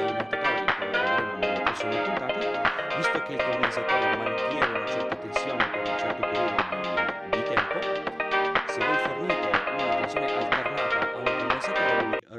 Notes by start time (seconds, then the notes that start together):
Already playing: D5 G5
0.08 D#2 D#3 G3 A#3 G4 D5, closed hi-hat, shaker
0.20 D#2, kick, closed hi-hat, shaker
0.33 D#4 G4 A#4 D5, muted fingered electric bass stroke
0.44 A#1 G3 G4, open hi-hat, shaker
0.58 closed hi-hat, shaker
0.69 kick, clap, closed hi-hat, shaker
0.82 D#4 G4 A#4 D5
0.93 C4 D#4 F4 G#4 C5 D#5 F5, muted fingered electric bass stroke, open hi-hat, shaker
1.07 F1, closed hi-hat, shaker
1.18 F2 F3 G#3 C4 D#4 G#4, kick, closed hi-hat, shaker
1.43 F1 F4 G#4 C5 D#5, open hi-hat, shaker
1.56 closed hi-hat, shaker
1.67 kick, clap, closed hi-hat, shaker
1.80 F4 G#4 C5 D5
1.92 D#2, open hi-hat, shaker
2.04 F2 F3 G#3 C4 D#4 G#4, closed hi-hat, shaker
2.17 kick, closed hi-hat, shaker
2.29 F4 G#4 C5 D#5
2.41 C2, open hi-hat, shaker
2.54 A#2, closed hi-hat, shaker
2.66 kick, clap, closed hi-hat, shaker
2.79 D3 F4 G#4 C5 D#5
2.90 C2 C4 G4 A#4 C5 D#5, open hi-hat, shaker
3.04 A#3 A#4, closed hi-hat, shaker
3.14 G3 A#3 C4 D#4 A#4, kick, closed hi-hat, shaker
3.28 muted fingered electric bass stroke
3.39 C3 G4 A#4 C5 D#5, open hi-hat, shaker
3.53 closed hi-hat, shaker
3.64 kick, clap, closed hi-hat, shaker
3.77 G4 A#4 C5 D#5
3.88 A#1 G3 G4, open hi-hat, shaker
4.01 C2 G3 A#3 C4 D#4 A#4, closed hi-hat, shaker
4.13 kick, closed hi-hat, shaker
4.26 G4 A#4 C5 D#5
4.38 open hi-hat, shaker
4.51 A#1, closed hi-hat, shaker
4.62 kick, clap, closed hi-hat, shaker
4.75 G4 A#4 C5 D#5
4.87 C3, open hi-hat, shaker
5.00 closed hi-hat, shaker
5.11 F2 F3 G#3 C4 D#4 G#4 F5, kick, closed hi-hat, ride, shaker
5.36 F1 F4 G#4 C5 D#5, open hi-hat, ride, shaker
5.49 closed hi-hat, shaker
5.61 kick, clap, closed hi-hat, ride, shaker
5.74 F4 G#4 C5 D#5
5.86 D#2, open hi-hat, ride, shaker
5.98 F2 F3 G#3 C4 D#4 G#4, closed hi-hat, shaker
6.10 kick, closed hi-hat, ride, shaker
6.23 F4 G#4 C5 D#5
6.35 C2, open hi-hat, ride, shaker
6.48 A#2, closed hi-hat, shaker
6.59 kick, clap, closed hi-hat, shaker
6.72 D3 F4 G#4 C5 D#5
6.84 F2, open hi-hat, ride, shaker
6.97 A#3 A#4, closed hi-hat, shaker
7.08 D#3 G3 A#3 G4 A#4 D5, kick, closed hi-hat, ride, shaker
7.22 muted fingered electric bass stroke
7.33 D#2 D#4 G4 A#4 D5, open hi-hat, ride, shaker
7.46 closed hi-hat, shaker
7.58 kick, clap, closed hi-hat, ride, shaker
7.71 D#4 G4 A#4 D5
7.82 A#1, open hi-hat, ride, shaker
7.95 D#2 D#3 G3 A#3, closed hi-hat, shaker
8.07 D#2, kick, closed hi-hat, ride, shaker
8.20 D#4 G4 A#4 D#5, muted fingered electric bass stroke
8.31 A#1 G3 G4, open hi-hat, ride, shaker
8.45 closed hi-hat, shaker
8.56 kick, clap, closed hi-hat, ride, shaker
8.69 D#4 G4 A#4 D5
8.80 C4 D#4 F4 G#4 C5 D#5 F5, muted fingered electric bass stroke, open hi-hat, ride, shaker
8.94 F1, closed hi-hat, shaker
9.04 F2 F3 G#3 C4 D#4 G#4, kick, closed hi-hat, ride, shaker
9.30 F1 F4 G#4 C5 D#5, open hi-hat, ride, shaker
9.43 closed hi-hat, shaker
9.54 kick, clap, closed hi-hat, shaker
9.67 F4 G#4 C5 D#5
9.79 D#2, open hi-hat, ride, shaker
9.91 F2 F3 G#3 C4 D#4 G#4, closed hi-hat, shaker
10.04 kick, closed hi-hat, ride, shaker
10.16 F4 G#4 C5 D#5
10.28 C2, open hi-hat, ride, shaker
10.41 A#2, closed hi-hat, shaker
10.53 kick, clap, closed hi-hat, ride, shaker
10.66 D3 F4 G#4 C5 D#5
10.77 C2 C4 G4 A#4 C5 D#5, open hi-hat, ride, shaker
10.90 A#3 A#4, closed hi-hat, shaker
11.01 G3 A#3 C4 D#4 A#4, kick, closed hi-hat, ride, shaker
11.15 muted fingered electric bass stroke
11.26 C3 G4 A#4 C5 D#5, open hi-hat, ride, shaker
11.40 closed hi-hat, shaker
11.51 kick, clap, closed hi-hat, shaker
11.64 G4 A#4 C5 D#5
11.76 A#1 G3 G4, open hi-hat, ride, shaker
11.88 C2 G3 A#3 C4 D#4 A#4, closed hi-hat, shaker
12.00 kick, closed hi-hat, ride, shaker
12.13 G4 A#4 C5 D#5, muted fingered electric bass stroke